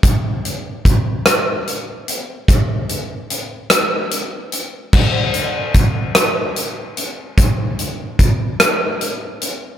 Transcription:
\new DrumStaff \with { instrumentName = "Drums" } \drummode { \time 6/8 \tempo 4. = 49 <hh bd>8 hh8 <hh bd>8 <hh ss>8 hh8 hh8 | <hh bd>8 hh8 hh8 <hh ss>8 hh8 hh8 | <cymc bd>8 hh8 <hh bd>8 <hh ss>8 hh8 hh8 | <hh bd>8 hh8 <hh bd>8 <hh ss>8 hh8 hh8 | }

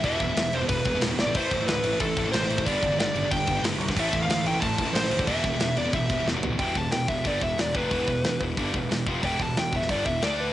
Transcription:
<<
  \new Staff \with { instrumentName = "Lead electric guitar" } { \time 4/4 \key e \phrygian \tempo 4 = 183 e''4. c''8 b'4 r8 d''8 | c''4 b'4 a'4 c''4 | d''4 d''4 g''4 r4 | e''8. f''8. g''8 a''4 c''4 |
e''4. d''8 e''4 r4 | g''8 a''8 g''8 e''8 d''8 e''8 d''8 b'8~ | b'4. r2 r8 | g''8 a''8 g''8 e''8 d''8 e''8 d''8 b'8 | }
  \new Staff \with { instrumentName = "Pipe organ" } { \time 4/4 \key e \phrygian <g b g' b'>1 | <a c' a' e''>1 | <g b g' b'>1 | <a c' a' c''>1 |
<g b g' b'>1 | <g b g' b'>1~ | <g b g' b'>1~ | <g b g' b'>2. <d a d' d''>4 | }
  \new Staff \with { instrumentName = "Pipe organ" } { \clef bass \time 4/4 \key e \phrygian e1~ | e1 | d1 | e1~ |
e1 | e1~ | e1~ | e2. a,4 | }
  \new Staff \with { instrumentName = "Distorted electric guitar" } { \clef bass \time 4/4 \key e \phrygian <e, b, e>8 <e, b,>16 <e, b,>16 <e, b,>8 <e, b,>16 <e, b,>16 <e, b,>8 <e, b,>16 <e, b,>16 <e, b,>16 <e, b,>16 <e, b,>16 <e, b,>16 | <a, e a>8 <a, e>16 <a, e>16 <a, e>8 <a, e>16 <a, e>16 <a, e>8 <a, e>16 <a, e>16 <a, e>16 <a, e>16 <a, e>16 <a, e>16 | <g, d g>8 <g, d>16 <g, d>16 <g, d>8 <g, d>16 <g, d>16 <g, d>8 <g, d>16 <g, d>16 <g, d>16 <g, d>16 <g, d>16 <g, d>16 | <a, e a>8 <a, e>16 <a, e>16 <a, e>8 <a, e>16 <a, e>16 <a, e>8 <a, e>16 <a, e>16 <a, e>16 <a, e>16 <a, e>16 <a, e>16 |
<e, b, e>8 <e, b,>16 <e, b,>16 <e, b,>8 <e, b,>16 <e, b,>16 <e, b,>8 <e, b,>16 <e, b,>16 <e, b,>16 <e, b,>16 <e, b,>16 <e, b,>16 | <e, b, e>8 <e, b,>8 <e, b,>8 <e, b,>8 <g, d g>8 <e, b,>8 <e, b,>8 <f, c f>8 | <e, b, e>8 <e, b,>8 <e, b,>8 <e, b,>8 <g, d g>8 <e, b,>8 <e, b,>8 <f, c f>8 | <e, b, e>8 <e, b,>8 <e, b,>8 <e, b,>8 <g, d g>8 <e, b,>8 <d a d'>4 | }
  \new Staff \with { instrumentName = "Distorted electric guitar" } { \clef bass \time 4/4 \key e \phrygian <e, b, e>8 <e, b,>16 <e, b,>16 <e, b,>8 <e, b,>16 <e, b,>16 <e, b,>8 <e, b,>16 <e, b,>16 <e, b,>16 <e, b,>16 <e, b,>16 <e, b,>16 | <a, e a>8 <a, e>16 <a, e>16 <a, e>8 <a, e>16 <a, e>16 <a, e>8 <a, e>16 <a, e>16 <a, e>16 <a, e>16 <a, e>16 <a, e>16 | <g, d g>8 <g, d>16 <g, d>16 <g, d>8 <g, d>16 <g, d>16 <g, d>8 <g, d>16 <g, d>16 <g, d>16 <g, d>16 <g, d>16 <g, d>16 | <a, e a>8 <a, e>16 <a, e>16 <a, e>8 <a, e>16 <a, e>16 <a, e>8 <a, e>16 <a, e>16 <a, e>16 <a, e>16 <a, e>16 <a, e>16 |
<e, b, e>8 <e, b,>16 <e, b,>16 <e, b,>8 <e, b,>16 <e, b,>16 <e, b,>8 <e, b,>16 <e, b,>16 <e, b,>16 <e, b,>16 <e, b,>16 <e, b,>16 | <e, b, e>8 <e, b,>8 <e, b,>8 <e, b,>8 <g, d g>8 <e, b,>8 <e, b,>8 <f, c f>8 | <e, b, e>8 <e, b,>8 <e, b,>8 <e, b,>8 <g, d g>8 <e, b,>8 <e, b,>8 <f, c f>8 | <e, b, e>8 <e, b,>8 <e, b,>8 <e, b,>8 <g, d g>8 <e, b,>8 <d a d'>4 | }
  \new Staff \with { instrumentName = "Picked electric bass" } { \clef bass \time 4/4 \key e \phrygian e,,8 e,,8 e,,8 e,,8 e,,8 e,,8 e,,8 a,,8 | a,,8 a,,8 d,8 a,,8 a,,8 a,,8 a,,8 a,,8 | g,,8 g,,8 g,,8 g,,8 g,,8 g,,8 g,,8 c,8 | a,,8 a,,8 d,8 a,,8 a,,8 a,,8 a,,8 d,8 |
e,,8 e,,8 e,,8 e,,8 e,,8 e,,8 e,,8 a,,8 | e,,8 e,,8 e,,8 e,,8 g,,8 e,,8 e,,8 f,,8 | e,,8 e,,8 e,,8 e,,8 g,,8 e,,8 e,,8 f,,8 | e,,8 e,,8 e,,8 e,,8 g,,8 e,,8 d,4 | }
  \new DrumStaff \with { instrumentName = "Drums" } \drummode { \time 4/4 <cymc bd>8 <cymc bd>8 <cymc sn>8 cymc8 <cymc bd>8 <cymc bd>8 <cymc sn>8 sn8 | <cymc bd>8 <cymc bd>8 <cymc sn>8 cymc8 <cymc bd>8 <cymc bd>8 <cymc sn>16 sn16 cymc16 bd16 | <cymc bd>8 <cymc bd>8 <cymc sn>8 cymc8 <cymc bd>8 <cymc bd>8 <cymc sn>8 cymc16 <bd sn>16 | <cymc bd>8 <cymc bd>8 <cymc sn>8 cymc8 <cymc bd>8 <cymc bd>8 <cymc sn>16 sn16 cymc16 bd16 |
<cymc bd>8 <cymc bd>8 <cymc sn>8 cymc8 <cymc bd>8 <cymc bd>8 sn8 tomfh8 | <hho bd>8 bd8 <hho sn>8 bd8 <hho bd>8 bd8 <hho sn>8 bd8 | <hho bd>8 bd8 <hho sn>8 bd8 <hho bd>8 bd8 <hho sn>8 bd8 | <hho bd>8 bd8 <hho sn>8 bd16 sn16 <hho bd>8 bd8 <hho sn>4 | }
>>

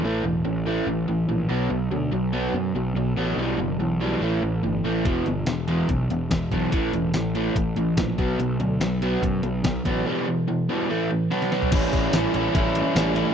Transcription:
<<
  \new Staff \with { instrumentName = "Overdriven electric guitar" } { \clef bass \time 4/4 \key a \mixolydian \tempo 4 = 144 <a, e a>8 <a, e>8 <a, e>8 <a, e a>8 <a, e>8 <a, e>8 <a, e>8 <b, fis b>8 | <b, fis>8 <b, fis>8 <b, fis>8 <b, fis b>8 <b, fis>8 <b, fis>8 <b, fis>8 <b, fis b>8 | <b, e g>8 <b, e>8 <b, e>8 <b, e g>8 <a, e a>8 <a, e>8 <a, e>8 <a, e a>8 | <e, b, e>8 <e, b,>8 <e, b,>8 <e, b, e>8 <e, b,>8 <e, b,>8 <e, b,>8 <e, b, e>8 |
<a, e a>8 <a, e>8 <a, e>8 <a, e a>8 <a, e>8 <a, e>8 <a, e>8 <b, fis b>8 | <b, fis>8 <b, fis>8 <b, fis>8 <b, fis b>8 <b, fis>8 <b, fis>8 <b, fis>8 <b, fis b>8 | <b, e g>8 <b, e>8 <b, e>8 <b, e g>8 <a, e a>8 <a, e>8 <b, fis b>8 <b, fis b>8 | <a, e g cis' e'>4 <e g cis' e'>8 <g cis' e'>8 <e g cis' e'>4 <a, e g cis' e'>8 <g cis' e'>8 | }
  \new Staff \with { instrumentName = "Picked electric bass" } { \clef bass \time 4/4 \key a \mixolydian a,,8 e,,8 a,,4 a,,8 a,,8 ais,,8 b,,8 | b,,8 d,8 b,,4 fis,8 b,,8 b,,8 a,,8 | b,,8 fis,,8 b,,4 a,,8 a,,8 g,,8 a,,8 | e,,8 g,,8 e,,4 b,,8 e,,8 e,,8 b,,8 |
a,,8 e,,8 a,,4 a,,8 a,,8 ais,,8 b,,8 | b,,8 d,8 b,,4 fis,8 b,,8 b,,8 a,,8 | r1 | a,,8 a,,8 a,,8 a,,8 a,,4 a,,4 | }
  \new DrumStaff \with { instrumentName = "Drums" } \drummode { \time 4/4 r4 r4 r4 r4 | r4 r4 r4 r4 | r4 r4 r4 r4 | <hh bd>8 hh8 <hh sn tamb>8 hh8 <hh bd>8 hh8 <hh bd sn tamb>8 <hh bd>8 |
<hh bd>8 hh8 <hh sn tamb>8 hh8 <hh bd>8 hh8 <hh bd sn tamb>8 <hh bd>8 | hh8 hh8 <hh sn tamb>8 hh8 <hh bd>8 hh8 <hh bd sn tamb>8 <hh bd>8 | r4 r4 r4 sn16 sn16 sn16 tomfh16 | <cymc hh bd>8 <hh bd>8 <hh sn tamb>8 hh8 <hh bd>8 hh8 <hh sn tamb>16 sn16 hh8 | }
>>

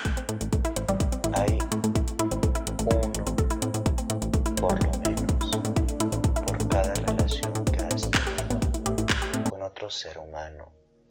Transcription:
<<
  \new Staff \with { instrumentName = "Ambient pad" } { \time 4/4 \key a \minor \tempo 4 = 126 << { <a c'>1~ | <a c'>1~ | <a c'>1~ | <a c'>1 |
<g' c'' d''>1 | } \\ { e'1~ | e'1 | d'1~ | d'1 |
e''1 | } >> }
  \new Staff \with { instrumentName = "Synth arpeggio sound" } { \time 4/4 \key a \minor a16 c'16 a16 r16 a16 e'16 c''16 g16 r16 c'16 e'16 c'16 r16 e'16 a16 a16 | e'16 r16 e'16 c'16 a'16 e'16 r16 a16 e'16 a16 r16 c'16 a'16 e'16 c'16 r16 | a16 c'16 a16 r16 a16 e'16 c''16 g16 r16 c'16 e'16 c'16 r16 e'16 a16 a16 | e'16 r16 e'16 c'16 a'16 e'16 r16 a16 e'16 a16 r16 a16 a16 a'16 e'16 r16 |
c'16 e'16 c'16 r16 c'16 g'16 e''16 b16 r16 e'16 g'16 e'16 r16 g'16 c'16 c'16 | }
  \new Staff \with { instrumentName = "Analog synth bass" } { \clef bass \time 4/4 \key a \minor a,,16 r16 a,16 a,,16 a,,16 r16 a,,16 a,,16 a,,16 r16 a,,16 a,,16 a,,16 r16 a,16 a,16 | a,,16 r16 a,16 a,,16 a,,16 r16 a,,16 a,,16 a,,16 r16 a,,16 a,,16 a,,16 r16 a,16 a,16 | a,,16 r16 a,16 a,,16 a,,16 r16 a,,16 a,,16 a,,16 r16 a,,16 a,,16 a,,16 r16 a,16 a,16 | a,,16 r16 a,16 a,,16 a,,16 r16 a,,16 a,,16 a,,16 r16 a,,16 a,,16 a,,16 r16 a,16 a,16 |
a,,16 r16 a,16 a,,16 a,,16 r16 a,,16 a,,16 a,,16 r16 a,,16 a,,16 a,,16 r16 a,16 a,16 | }
  \new DrumStaff \with { instrumentName = "Drums" } \drummode { \time 4/4 <hh bd>16 hh16 hh16 hh16 <hh bd>16 hh16 hh16 hh16 <hh bd>16 hh16 hh16 hh16 <hh bd>16 hh16 hh16 hh16 | <hh bd>16 hh16 hh16 hh16 <hh bd>16 hh16 hh16 hh16 <hh bd>16 hh16 hh16 hh16 <hh bd>16 hh16 hh16 hh16 | <hh bd>16 hh16 hh16 hh16 <hh bd>16 hh16 hh16 hh16 <hh bd>16 hh16 hh16 hh16 <hh bd>16 hh16 hh16 hh16 | <hh bd>16 hh16 hh16 hh16 <hh bd>16 hh16 hh16 hh16 <hh bd>16 hh16 hh16 hh16 <hh bd>16 hh16 hh16 hh16 |
<hh bd>16 hh16 hh16 hh16 <hc hh bd>16 hh16 hh16 hh16 <hh bd>16 hh16 hh16 hh16 <hc hh bd>16 hh16 hh16 hh16 | }
>>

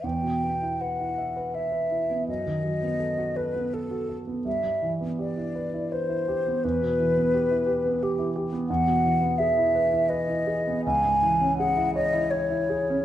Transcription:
<<
  \new Staff \with { instrumentName = "Flute" } { \time 3/4 \key e \minor \tempo 4 = 82 g''4 fis''4 e''4 | dis''4. b'8 a'4 | e''8 r8 d''4 c''4 | b'2 g'8 r8 |
\key e \major fis''4 e''4 dis''4 | gis''4 fis''8 dis''8 cis''4 | }
  \new Staff \with { instrumentName = "Grand piano" } { \time 3/4 \key e \minor e,16 b,16 b16 e'16 b'16 e'16 e''16 b'16 e''16 b'16 e'16 b16 | fis,16 dis16 fis16 b16 a'16 fis'16 a'16 b16 a'16 fis'16 a'16 b16 | g,16 g16 e16 b16 g'16 e'16 b'16 e'16 b'16 e'16 g'16 b16 | e,16 b,16 e16 b16 g'16 e'16 g'16 b16 g'16 e'16 g'16 b16 |
\key e \major e,16 b,16 e16 b16 gis'16 e'16 b'16 e'16 b'16 e'16 gis'16 b16 | cis,16 gis,16 e16 cis'16 gis'16 e'16 cis''16 e'16 cis''16 e'16 gis'16 cis'16 | }
>>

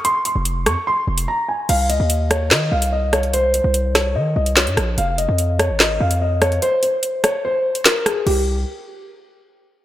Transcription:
<<
  \new Staff \with { instrumentName = "Grand piano" } { \time 4/4 \key c \phrygian \tempo 4 = 146 c'''8 c'''4 des'''8 c'''4 bes''8 aes''8 | f''8 ees''4 des''8 ees''8 f''8 ees''8 des''8 | c''8 r4 des''8 ees''8 ees''8 des''4 | f''8 ees''4 des''8 ees''8 f''8 ees''8 des''8 |
c''8 c''4 des''8 c''4 bes'8 aes'8 | g'8 r2. r8 | }
  \new Staff \with { instrumentName = "808-style bass" } { \clef bass \time 4/4 \key c \phrygian r8. f,,8. f,16 r8. f,,8 r4 | c,8 des,16 ees,4~ ees,16 ees8 c,4.~ | c,8. c,4~ c,16 ees8 c,8. g,16 bes,,8 | f,,8. f,4 aes,,8. f,4. |
r1 | c,4 r2. | }
  \new DrumStaff \with { instrumentName = "Drums" } \drummode { \time 4/4 hh8 hh8 hh8 <hh ss>8 r8. hh16 r4 | <cymc hh>8 hh8 hh8 <hh ss>8 <hc sn>8. hh16 r8 <hh ss>16 hh16 | hh8 hh8 hh8 <hh ss sn>8 r8. hh16 <hc hh sn>16 hh16 <hh ss>8 | hh8 hh8 hh8 <hh ss>8 <hc sn>8. hh16 r8 <hh ss>16 hh16 |
hh8 hh8 hh8 <hh ss>8 r8. hh16 <hc hh sn>8 <hh ss>8 | cymc4 r4 r4 r4 | }
>>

